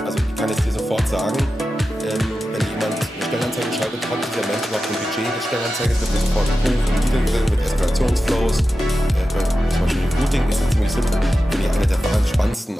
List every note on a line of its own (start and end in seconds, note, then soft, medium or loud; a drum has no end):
0.00 0.36 D3 medium
0.00 0.97 A3 medium
0.00 0.36 D4 medium
0.00 0.98 D4 medium
0.00 0.36 E4 medium
0.00 0.99 E4 medium
0.00 1.00 F#4 medium
0.00 0.36 C#5 medium
0.00 1.01 C#5 medium
0.00 0.36 F#5 medium
0.00 riser medium
0.18 kick medium
0.18 snare soft
0.18 closed hi-hat medium
0.38 0.96 D3 medium
0.38 0.96 D4 medium
0.38 0.96 E4 medium
0.38 0.96 C#5 medium
0.38 0.96 F#5 medium
0.38 closed hi-hat medium
0.48 closed hi-hat soft
0.53 closed hi-hat medium
0.58 kick medium
0.58 snare medium
0.58 closed hi-hat medium
0.79 0.98 B4 medium
0.79 closed hi-hat medium
0.97 1.57 D3 medium
0.97 1.56 A3 medium
0.97 1.57 D4 medium
0.97 1.57 E4 medium
0.97 1.58 F#4 medium
0.97 1.57 C#5 medium
0.97 1.58 C#5 loud
0.97 1.57 A5 loud
0.97 kick medium
0.97 snare medium
0.97 closed hi-hat medium
1.09 1.29 C#5 medium
1.19 closed hi-hat medium
1.29 closed hi-hat soft
1.34 closed hi-hat medium
1.39 1.52 D5 medium
1.39 kick medium
1.39 snare medium
1.39 closed hi-hat medium
1.58 2.59 D3 medium
1.58 2.58 A3 medium
1.58 2.58 D4 medium
1.58 2.59 D4 medium
1.58 2.59 E4 medium
1.58 2.59 F#4 medium
1.58 1.79 B4 medium
1.58 2.59 C#5 medium
1.58 2.59 E5 medium
1.58 closed hi-hat medium
1.80 kick medium
1.80 snare medium
1.80 closed hi-hat medium
1.90 2.16 A4 medium
2.00 closed hi-hat medium
2.11 closed hi-hat soft
2.16 closed hi-hat medium
2.21 kick loud
2.21 snare medium
2.21 closed hi-hat medium
2.31 2.50 A4 medium
2.41 closed hi-hat medium
2.59 3.20 E3 medium
2.59 3.19 B3 medium
2.59 3.19 D4 medium
2.59 3.20 E4 medium
2.59 3.20 G4 medium
2.59 3.20 D5 medium
2.59 2.81 E5 medium
2.59 3.20 F#5 medium
2.59 kick medium
2.59 snare medium
2.59 closed hi-hat medium
2.63 3.21 D5 medium
2.81 snare medium
2.81 closed hi-hat medium
2.92 3.18 E5 medium
2.92 closed hi-hat soft
2.97 closed hi-hat medium
3.02 kick loud
3.02 snare medium
3.02 closed hi-hat medium
3.20 3.41 E3 medium
3.20 3.39 B3 medium
3.20 3.40 D4 medium
3.20 3.41 E4 medium
3.20 3.41 G4 medium
3.20 3.41 D5 medium
3.20 3.42 E5 medium
3.20 3.41 F#5 medium
3.20 snare medium
3.20 closed hi-hat medium
3.40 4.01 E3 medium
3.40 4.00 B3 medium
3.40 4.00 D4 medium
3.40 4.01 E4 medium
3.40 4.01 G4 medium
3.40 4.01 D5 medium
3.40 3.62 E5 medium
3.40 4.01 F#5 loud
3.40 kick loud
3.40 snare medium
3.40 closed hi-hat medium
3.44 4.02 D5 loud
3.62 snare medium
3.62 closed hi-hat medium
3.73 3.99 E5 medium
3.73 closed hi-hat soft
3.78 closed hi-hat medium
3.83 kick loud
3.83 snare medium
3.83 closed hi-hat medium
4.01 4.22 E3 medium
4.01 4.20 B3 medium
4.01 4.21 D4 medium
4.01 4.22 E4 medium
4.01 4.22 G4 medium
4.01 4.22 D5 medium
4.01 4.23 E5 medium
4.01 4.22 F#5 medium
4.01 snare medium
4.01 closed hi-hat medium
4.21 4.62 E3 medium
4.21 4.61 B3 medium
4.21 4.62 D4 medium
4.21 4.62 E4 medium
4.21 4.62 G4 medium
4.21 4.63 G4 medium
4.21 4.62 D5 medium
4.21 4.63 D5 loud
4.21 4.43 E5 loud
4.21 4.62 F#5 loud
4.21 kick loud
4.21 snare loud
4.21 closed hi-hat medium
4.33 snare medium
4.44 snare medium
4.44 closed hi-hat medium
4.54 4.62 E5 medium
4.54 snare medium
4.54 closed hi-hat soft
4.59 5.02 B3 medium
4.59 5.02 D4 medium
4.59 closed hi-hat medium
4.64 5.03 E3 medium
4.64 5.03 E4 medium
4.64 5.03 G4 medium
4.64 5.03 D5 medium
4.64 5.04 D5 loud
4.64 4.83 E5 loud
4.64 5.03 F#5 loud
4.64 kick loud
4.64 snare loud
4.64 closed hi-hat medium
4.74 snare medium
4.84 snare loud
4.84 closed hi-hat medium
4.94 5.03 E5 medium
4.94 snare medium
5.04 5.23 E3 medium
5.04 5.23 E4 medium
5.04 5.23 G4 medium
5.04 5.23 D5 medium
5.04 5.23 F#5 loud
5.04 reverse cymbal medium
5.25 5.43 E3 medium
5.25 5.43 E4 medium
5.25 5.43 G4 medium
5.25 5.43 D5 medium
5.25 5.43 F#5 loud
5.45 5.64 E3 medium
5.45 5.64 E4 medium
5.45 5.64 G4 medium
5.45 5.64 D5 medium
5.45 5.64 F#5 loud
5.65 5.84 E3 loud
5.65 5.84 E4 medium
5.65 5.84 F#4 medium
5.65 5.84 D5 medium
5.65 5.84 F#5 loud
5.85 6.44 D1 loud
5.85 6.44 D3 medium
5.85 6.44 D4 medium
5.85 6.44 C#5 medium
5.85 6.05 C#5 loud
5.85 kick loud
5.85 closed hi-hat medium
5.85 crash loud
5.85 downlifter medium
6.06 closed hi-hat medium
6.16 6.42 C#5 medium
6.16 closed hi-hat medium
6.21 closed hi-hat medium
6.26 closed hi-hat medium
6.46 6.85 D1 medium
6.46 6.84 D3 medium
6.46 6.84 D4 medium
6.46 6.84 E4 medium
6.46 6.84 C#5 medium
6.46 6.84 F#5 medium
6.46 closed hi-hat medium
6.67 snare loud
6.67 closed hi-hat medium
6.87 7.46 D1 loud
6.87 7.45 D3 medium
6.87 7.45 D4 medium
6.87 7.45 E4 medium
6.87 7.45 C#5 medium
6.87 7.45 F#5 medium
6.87 closed hi-hat medium
6.97 closed hi-hat medium
7.02 closed hi-hat medium
7.07 closed hi-hat medium
7.27 7.47 A4 loud
7.27 open hi-hat medium
7.48 8.06 D1 loud
7.48 8.06 D3 medium
7.48 8.06 D4 medium
7.48 8.06 E4 medium
7.48 8.06 C#5 medium
7.48 8.06 A5 loud
7.48 kick loud
7.48 closed hi-hat medium
7.58 7.77 B4 loud
7.68 closed hi-hat medium
7.78 closed hi-hat soft
7.83 closed hi-hat medium
7.88 8.01 C#5 medium
7.88 closed hi-hat medium
8.08 8.77 D1 medium
8.08 8.77 D3 medium
8.08 8.77 D4 medium
8.08 8.77 E4 medium
8.08 8.28 A4 loud
8.08 8.77 C#5 medium
8.08 8.77 E5 medium
8.08 kick medium
8.08 closed hi-hat medium
8.29 snare loud
8.29 closed hi-hat medium
8.39 8.65 F#4 medium
8.49 closed hi-hat medium
8.59 kick loud
8.59 closed hi-hat soft
8.64 closed hi-hat medium
8.69 closed hi-hat medium
8.79 9.08 D1 loud
8.79 9.07 D3 medium
8.79 9.07 D4 medium
8.79 9.07 E4 medium
8.79 8.99 F#4 loud
8.79 9.07 C#5 medium
8.79 9.07 E5 medium
8.89 open hi-hat medium
9.10 9.69 E1 loud
9.10 9.68 E3 medium
9.10 9.68 E4 medium
9.10 9.68 G4 medium
9.10 9.68 D5 medium
9.10 9.29 E5 medium
9.10 9.68 F#5 loud
9.10 kick loud
9.10 closed hi-hat medium
9.30 closed hi-hat medium
9.40 9.66 E5 loud
9.40 closed hi-hat soft
9.45 closed hi-hat medium
9.50 closed hi-hat medium
9.71 10.09 E1 medium
9.71 10.09 E3 medium
9.71 10.09 E4 medium
9.71 10.09 G4 medium
9.71 10.09 D5 medium
9.71 10.09 F#5 medium
9.71 closed hi-hat medium
9.91 snare loud
9.91 closed hi-hat medium
10.11 10.70 E1 loud
10.11 10.70 E3 medium
10.11 10.70 E4 medium
10.11 10.70 G4 medium
10.11 10.70 D5 medium
10.11 10.70 F#5 loud
10.11 closed hi-hat medium
10.21 closed hi-hat soft
10.26 closed hi-hat medium
10.31 closed hi-hat medium
10.52 10.71 C#5 loud
10.52 open hi-hat medium
10.72 11.31 E1 loud
10.72 11.30 E3 medium
10.72 11.30 E4 medium
10.72 11.30 G4 medium
10.72 11.30 D5 medium
10.72 11.30 G5 loud
10.72 kick loud
10.72 closed hi-hat medium
10.82 11.01 D5 loud
10.92 closed hi-hat medium
11.02 closed hi-hat soft
11.07 closed hi-hat medium
11.12 11.25 E5 medium
11.12 closed hi-hat medium
11.23 snare soft
11.33 12.05 E1 medium
11.33 12.02 E3 medium
11.33 12.02 E4 medium
11.33 12.02 G4 medium
11.33 12.02 D5 medium
11.33 11.52 D5 loud
11.33 12.02 E5 medium
11.33 kick medium
11.33 closed hi-hat medium
11.53 snare loud
11.53 closed hi-hat medium
11.63 11.89 C#5 medium
11.73 closed hi-hat medium
11.83 kick loud
11.83 closed hi-hat soft
11.89 closed hi-hat medium
11.94 closed hi-hat medium
12.04 12.32 B1 loud
12.04 12.32 B3 medium
12.04 12.32 F#4 medium
12.04 12.23 B4 medium
12.04 12.32 C#5 medium
12.04 12.32 D5 medium
12.04 12.32 F#5 medium
12.14 kick medium
12.14 open hi-hat medium
12.34 12.54 B1 loud
12.34 12.54 B3 medium
12.34 12.54 F#4 medium
12.34 12.54 C#5 medium
12.34 12.53 D5 loud
12.34 12.54 D5 medium
12.34 12.54 A5 loud
12.34 kick loud
12.34 closed hi-hat medium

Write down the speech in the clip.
Also ich kann jetzt dir sofort sagen, ähm, wenn jemand eine Stellenanzeige schaltet, hat dieser Mensch überhaupt ein Budget des Stellenanzeiges, wird dann sofort hoch und niedrig gesenkt mit Eskalationsflows. Äh, weil zum Beispiel Recruiting ist ja ziemlich simpel, finde ich eine der wahnsinnig spannendsten